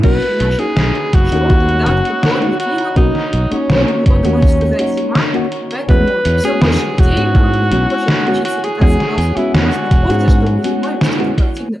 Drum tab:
CC |x---------------|----------------|----------------|----------------|
HH |xxxxxxxxxxxxxxxx|xxxxxxxxxxxxxxxx|xxxxxxxxxxxxxxxx|xxxxxxxxxxxxxxxx|
SD |----o-------o---|-o--o-------o---|----o-------o---|-o--o-------o---|
BD |o-----o-o-------|o-----o-o-------|o-----o-o-------|o-----o-o-----o-|